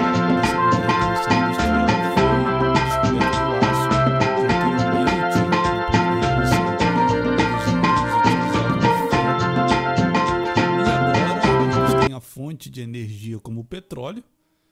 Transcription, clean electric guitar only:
0.00 A4
0.14 F4
0.29 F4
0.58 C5
0.87 C5
1.00 F4
1.16 A4
1.30 F4
1.46 F4
1.58 F5
1.74 F5
1.88 A4
2.17 E4
2.32 G4
2.46 E4
2.62 E4
2.91 E5
3.20 C5
3.33 E4
3.48 G4
3.62 E4
3.78 E4
3.91 E5
4.06 E5
4.19 G4
4.49 F4
4.64 A4
4.78 F4
4.93 F4
5.23 F5
5.52 C5
5.65 F4
5.81 A4
5.94 F4
6.10 F4
6.23 F5
6.38 F5
6.52 F4
6.81 D4
6.97 A#4
7.10 D4
7.26 D4
7.54 D5
7.83 C5
7.96 D4
8.11 A#4
8.41 D4
8.55 D5
8.70 D5
8.83 A#4
9.12 F4
9.28 A4
9.41 F4
9.56 F4
9.85 F5
10.15 C5
10.28 F4
10.44 A4
10.57 F4
10.72 F4
10.86 F5
11.02 F5
11.15 A4
11.44 E4
11.60 G4
11.73 E4
11.89 E4

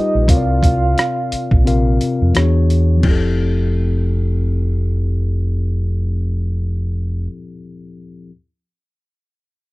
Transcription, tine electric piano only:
Already playing: G3 D#4 F4 G4 B4
0.27 C3 C4 F4 A#4 C#5
0.37 D5
1.64 C3 C4 F4 A#4 F5
2.33 E3 B3 D4 F#4 G#4 C#5
2.97 F3 C4
3.04 E4 G4
3.11 A4

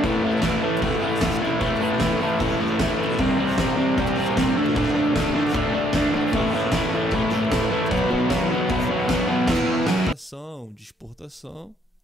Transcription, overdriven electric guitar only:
0.04 A2 E3 A3
0.23 A2 E3 A3
0.43 A2 E3 A3
0.63 A2 E3 A3
0.82 A2 E3 A3
1.01 A2 E3 A3
1.21 A2 E3 A3
1.41 A2 E3 A3
1.60 A2 E3 A3
1.81 A2 E3 A3
2.00 A2 E3 A3
2.21 A2 E3 A3
2.40 A2 E3 A3
2.60 A2 E3 A3
2.80 A2 E3 A3
2.99 A2 E3 A3
3.19 C3 G3 C4
3.38 C3 G3 C4
3.58 C3 G3 C4
3.76 C3 G3 C4
3.98 C3 G3 C4
4.17 C3 G3 C4
4.37 C3 G3 C4
4.56 D3 A3 D4
4.75 D3 A3 D4
4.95 D3 A3 D4
5.14 D3 A3 D4
5.34 D3 A3 D4
5.53 D3 A3 D4
5.73 D3 A3 D4
5.94 D3 A3 D4
6.14 D3 A3 D4
6.33 A2 E3 A3
6.52 A2 E3 A3
6.72 A2 E3 A3
6.93 A2 E3 A3
7.14 A2 E3 A3
7.32 A2 E3 A3
7.51 A2 E3 A3
7.70 A2 E3 A3
7.90 B2 F#3 B3
8.10 B2 F#3 B3
8.29 B2 F#3 B3
8.50 B2 F#3 B3
8.69 B2 F#3 B3
8.89 B2 F#3 B3
9.08 B2 F#3 B3
9.28 B2 F#3 B3
9.48 E2 E3
9.86 F#2 F#3
10.07 E2 E3

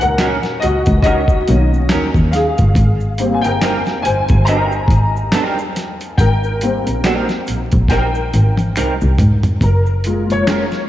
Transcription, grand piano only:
Already playing: A#2 D#3 C#4 B4 G#5
0.00 A#4 F#5
0.60 F#4 D#5
1.02 F#4 D#5
1.47 D#3 A#3 C#4
2.31 G#4 F5
3.18 G3 A#3 C4
3.34 G#5
3.42 A#4 G5
4.02 C5 G#5
4.45 D#5 A#5
6.17 A#4 G5
6.62 G3 A#3 C4
7.89 A#4 G5
9.63 A#4
10.05 G#3 A#3 F4
10.32 C#5

